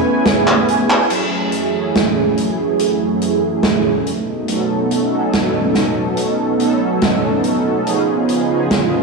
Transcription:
Already playing: analog polysynth A3 B3 C#4 E4 G#4 G#5, clean electric guitar B3 C#4 B4, analog synth pad B4 G#5 C#6
0.26 snare, closed hi-hat
0.47 clap
0.68 muted clean electric guitar stroke, closed hi-hat
0.90 muted clean electric guitar stroke, clap
1.09 analog synth pad F#2 E3 A3 G#4, analog polysynth F#3 A3 C#4 E4 G#4, closed hi-hat, crash
1.52 closed hi-hat
1.73 analog polysynth F#3 A3 C#4 E4 G#4
1.95 snare, closed hi-hat
2.37 closed hi-hat
2.79 closed hi-hat
3.22 closed hi-hat
3.63 snare, closed hi-hat
4.05 analog synth pad B2 D#4, closed hi-hat
4.48 analog polysynth F#3 B3 C#4 D#4 A4, closed hi-hat
4.91 closed hi-hat
5.11 analog polysynth F#3 B3 C#4 D#4 A4
5.33 snare, closed hi-hat
5.75 snare, closed hi-hat
6.17 closed hi-hat
6.58 analog polysynth F#3 B3 C#4 D#4 A4, closed hi-hat
7.02 snare, closed hi-hat
7.44 closed hi-hat
7.86 analog synth pad C#3 B3 F4, analog polysynth F3 B3 C#4 D#4 G#4, closed hi-hat
8.29 closed hi-hat
8.49 analog polysynth F3 B3 C#4 D#4 G#4
8.71 snare, closed hi-hat

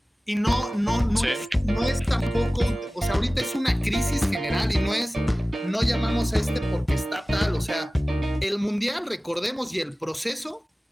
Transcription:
0.47 fingered electric bass G1, clean electric guitar F4 A#4 D5, kick, closed hi-hat
0.73 muted clean electric guitar stroke, open hi-hat
0.87 fingered electric bass A#1, clean electric guitar F4 A#4 D5, closed hi-hat
1.00 fingered electric bass F1, muted clean electric guitar stroke, kick, closed hi-hat
1.15 muted clean electric guitar stroke
1.28 clean electric guitar F4 A#4 D5, open hi-hat
1.40 muted clean electric guitar stroke, closed hi-hat
1.54 fingered electric bass G1, muted clean electric guitar stroke, kick, closed hi-hat
1.68 clean electric guitar F4 A#4 D5
1.81 fingered electric bass F1, clean electric guitar F4 A#4 D5, open hi-hat
1.94 muted clean electric guitar stroke, closed hi-hat
2.07 fingered electric bass A#1, muted clean electric guitar stroke, kick, closed hi-hat
2.22 clean electric guitar F4 A#4 D5
2.35 fingered electric bass F#1, clean electric guitar F4 A#4 D5, open hi-hat
2.48 muted clean electric guitar stroke, closed hi-hat
2.60 fingered electric bass G1, clean electric guitar F4 A#4 D5, kick, closed hi-hat
2.86 muted clean electric guitar stroke, open hi-hat
3.01 fingered electric bass G1, clean electric guitar F4 A#4 F5, closed hi-hat
3.13 fingered electric bass F1, muted clean electric guitar stroke, kick, snare, clap, closed hi-hat
3.27 muted clean electric guitar stroke
3.41 clean electric guitar F4 A#4 D5, open hi-hat
3.53 muted clean electric guitar stroke, closed hi-hat
3.68 fingered electric bass A#1, muted clean electric guitar stroke, kick, closed hi-hat
3.81 muted clean electric guitar stroke
3.93 fingered electric bass G1, clean electric guitar F4 A#4 F5, open hi-hat
4.07 clean electric guitar F4 A#4 D5, closed hi-hat
4.21 fingered electric bass G2, muted clean electric guitar stroke, kick, snare, clap, closed hi-hat
4.35 clean electric guitar F4 A#4 F5
4.49 fingered electric bass D2, clean electric guitar F4 A#4 F5, open hi-hat
4.62 fingered electric bass B1, muted clean electric guitar stroke, closed hi-hat
4.75 fingered electric bass C2, clean electric guitar D#4 A#4 D5, kick, closed hi-hat
5.01 muted clean electric guitar stroke, open hi-hat
5.15 fingered electric bass D2, clean electric guitar D#4 A#4 D5, closed hi-hat
5.27 fingered electric bass A#1, muted clean electric guitar stroke, kick, snare, clap, closed hi-hat
5.40 muted clean electric guitar stroke
5.53 clean electric guitar D#4 A#4 D5, open hi-hat
5.67 muted clean electric guitar stroke, closed hi-hat
5.81 fingered electric bass C2, muted clean electric guitar stroke, kick, closed hi-hat
5.94 clean electric guitar D#4 A#4 D5
6.08 fingered electric bass A#1, clean electric guitar D#4 A#4 D5, open hi-hat
6.21 muted clean electric guitar stroke, closed hi-hat
6.34 fingered electric bass D2, muted clean electric guitar stroke, kick, snare, clap, closed hi-hat
6.47 clean electric guitar D#4 A#4 D5
6.62 fingered electric bass B1, clean electric guitar D#4 A#4 D5, open hi-hat
6.75 muted clean electric guitar stroke, closed hi-hat
6.88 fingered electric bass C2, clean electric guitar D#4 A#4 D5, kick, closed hi-hat
7.14 muted clean electric guitar stroke, open hi-hat
7.28 fingered electric bass C2, clean electric guitar D#4 A#4 D#5, closed hi-hat
7.40 fingered electric bass A#1, muted clean electric guitar stroke, kick, snare, clap, closed hi-hat
7.55 muted clean electric guitar stroke
7.68 clean electric guitar D#4 A#4 D5, open hi-hat
7.81 muted clean electric guitar stroke, closed hi-hat
7.95 fingered electric bass D2, muted clean electric guitar stroke, kick, closed hi-hat
8.08 clean electric guitar D#4 A#4 D5
8.21 fingered electric bass C2, clean electric guitar D#4 A#4 D#5, open hi-hat
8.35 muted clean electric guitar stroke, closed hi-hat

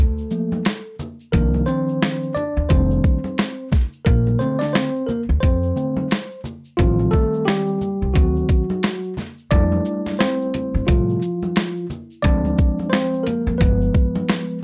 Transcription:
Already playing: upright bass D2, tine electric piano A3 A4
0.18 shaker
0.31 tine electric piano F3 A3 A#3, shaker
0.52 high conga, shaker
0.65 snare, closed hi-hat, shaker
0.86 shaker
0.99 low conga, shaker
1.20 shaker
1.32 upright bass C2, tine electric piano D#3 F3 A#3 D4 A#4, kick, closed hi-hat, shaker
1.54 high conga, shaker
1.66 tine electric piano C4 C5, shaker
1.88 shaker
2.02 snare, closed hi-hat, shaker
2.22 shaker
2.35 tine electric piano D4 D5, low conga, shaker
2.56 upright bass D#2, shaker
2.69 upright bass F1, tine electric piano D#3 G3 A3 C4 D4 C5, kick, closed hi-hat, shaker
2.91 shaker
3.04 kick, shaker
3.24 high conga, shaker
3.38 snare, closed hi-hat, shaker
3.58 shaker
3.72 kick, snare, low conga, shaker
3.92 shaker
4.05 upright bass A#1, tine electric piano A#3 A#4, kick, closed hi-hat, shaker
4.27 high conga, shaker
4.39 tine electric piano D3 A3 C4 C5, shaker
4.59 tine electric piano D4 D5, snare, shaker
4.73 tine electric piano C4 C5, snare, closed hi-hat, shaker
4.95 shaker
5.07 tine electric piano A#3 A#4, low conga, shaker
5.29 upright bass D2, shaker
5.40 upright bass F2, tine electric piano C4 C5, kick, closed hi-hat, shaker
5.63 shaker
5.76 tine electric piano D3 A3 C4, shaker
5.96 high conga, shaker
6.10 snare, closed hi-hat, shaker
6.30 shaker
6.44 low conga, shaker
6.65 shaker
6.77 upright bass A1, tine electric piano D#3 F3 G3 C4 F4, kick, closed hi-hat, shaker
6.99 high conga, shaker
7.11 tine electric piano A3 A4, kick, shaker
7.33 shaker
7.45 tine electric piano G3 G4, snare, closed hi-hat, shaker
7.67 shaker
7.81 low conga, shaker
8.01 upright bass C2, shaker
8.14 upright bass D2, tine electric piano D#3 F#3 C4 F#4, kick, closed hi-hat, shaker
8.36 shaker
8.49 kick, closed hi-hat, shaker
8.70 high conga, shaker
8.83 snare, closed hi-hat, shaker
9.03 shaker
9.17 snare, low conga, shaker
9.38 shaker
9.51 upright bass F2, tine electric piano G3 A3 D4 E4 D5, kick, closed hi-hat, shaker
9.72 high conga, shaker
9.85 shaker
10.06 snare, high conga, shaker
10.19 tine electric piano C4 C5, snare, closed hi-hat, shaker
10.41 shaker
10.54 closed hi-hat, low conga, shaker
10.74 upright bass G2, shaker
10.87 upright bass A2, tine electric piano C3 F3 G3 A3 F4, kick, closed hi-hat, shaker
11.09 shaker
11.22 shaker
11.43 high conga, shaker
11.56 snare, closed hi-hat, shaker
11.76 shaker
11.90 low conga, shaker
12.11 shaker
12.22 upright bass D2, tine electric piano F3 G#3 C4 D4 D5, kick, closed hi-hat, shaker
12.45 high conga, shaker
12.58 kick, shaker
12.79 high conga, shaker
12.90 tine electric piano C4 C5, snare, shaker
12.94 closed hi-hat
13.13 shaker
13.23 tine electric piano A#3 A#4, closed hi-hat, low conga, shaker
13.47 upright bass F2, shaker
13.58 upright bass G1, tine electric piano F3 G#3 B3 B4, kick, closed hi-hat, shaker
13.82 shaker
13.94 kick, shaker
14.15 high conga, shaker
14.29 snare, closed hi-hat, shaker
14.49 shaker

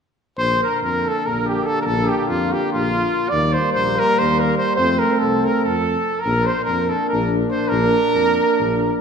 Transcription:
0.38 tuba A#1, euphonium D3, trombone A#3, cornet C5, trumpet C5
0.62 trumpet A#4, cornet A#4
0.82 tuba F2, trumpet A#4, cornet A#4
1.05 trumpet A4, cornet A4
1.26 tuba A#1, trumpet A#4, cornet A#4
1.46 trumpet G4, cornet G4
1.63 trumpet A4, cornet A4
1.80 trumpet A4 A#4, cornet A#4
1.86 tuba A#1, cornet A4
2.07 trumpet G4, cornet G4
2.26 tuba F2, trumpet F4, cornet F4
2.51 trumpet G4, cornet G4
2.72 tuba A#1, trumpet F4, cornet F4
3.29 tuba D#2, trombone A#3, cornet D5, trumpet D5
3.33 euphonium G3
3.52 trumpet C5, cornet C5
3.72 tuba A#1, trumpet C5, cornet C5
3.96 trumpet A#4, cornet A#4
4.16 trumpet C5, cornet C5
4.21 tuba D#2
4.39 trumpet A#4, cornet A#4
4.57 cornet C5, trumpet C5
4.76 tuba F2, euphonium A3, trombone C4, trumpet C5, cornet C5
4.99 trumpet A#4, cornet A#4
5.19 tuba C2, trumpet A4, cornet A4
5.44 trumpet A#4, cornet A#4
5.64 tuba F2, trumpet A4, cornet A4
6.20 trumpet A#4, cornet A#4
6.24 tuba A#1, euphonium A#3, trombone D4
6.45 trumpet C5, cornet C5
6.63 trumpet A#4, cornet A#4
6.68 tuba F2
6.89 cornet A4, trumpet A4
7.09 tuba A#1, trumpet A#4, cornet A#4
7.50 trumpet C5, cornet C5
7.68 tuba A#1, trumpet A#4, cornet A#4
8.15 tuba F2
8.60 tuba A#1

